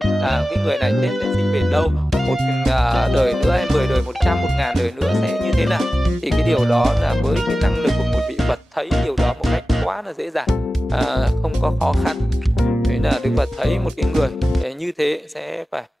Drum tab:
HH |----------------|xxxxxxxxxxxxxxo-|x-xxxxxxxxxxxxox|xxxxxxxxxxxxxxo-|
SD |----------------|----o-------o---|----o--o----o---|----o--o----o---|
BD |----------------|o----o----o---o-|o---------o---o-|o----o----o---o-|

HH |----------------|x-x-x-x-x-x-x-x-|x-x-x-o-x-x-x-o-|
SD |o---o-o-o-o-----|---oo------oo---|----o--o---oo-oo|
BD |o---o-o-o-o-----|o-o---o----o--oo|o-o---o----o--oo|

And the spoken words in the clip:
à, cái người này chết sẽ sinh về đâu? Một à, đời nữa hay mười đời một trăm một ngàn đời nữa sẽ như thế nào? Thì cái điều đó là với cái năng lực của một vị Phật thấy điều đó một cách quá là dễ dàng à, không có khó khăn. Đấy là Đức Phật thấy một cái người như thế sẽ phải